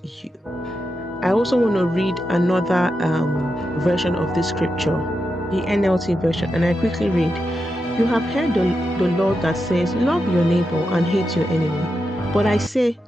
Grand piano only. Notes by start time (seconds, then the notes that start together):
0.46 B1
0.70 B2
0.95 E4
1.20 B2
1.46 G4
1.68 B2
1.95 B1
2.19 B3
2.42 E4
2.65 B2
2.89 G4
3.12 B2
3.35 B1
3.60 F#2
3.82 D#4
4.07 F#2
4.30 F#4
4.56 F#2
4.80 B1
5.06 A3
5.30 D#4
5.58 F#2
5.83 F#4
6.10 F#2
6.35 E2
6.61 B3
6.86 E4
7.11 B3
7.34 G4
7.58 B3
7.84 B2
8.07 B3
8.31 E4
8.56 B3
8.81 G4
9.05 B3
9.29 F#2
9.52 B3
9.76 D#4
10.01 B3
10.25 A4
10.49 B3
10.74 F#3
10.98 B3
11.21 D#4
11.48 B3
11.69 A4
11.93 B3
12.18 G2
12.42 B3